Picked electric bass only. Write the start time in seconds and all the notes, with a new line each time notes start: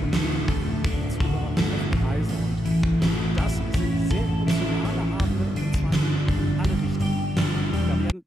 0.13 D1
0.49 D1
0.85 D1
1.21 D1
1.58 G1
1.94 A1
2.29 A1
2.66 A1
3.02 A1
3.39 A1
3.74 A1
4.11 A1
4.46 A1
4.83 A1
5.20 G1
5.55 G1
5.91 G1
6.29 G1
6.64 G1
7.00 G1
7.37 G1
7.73 E1
8.09 D1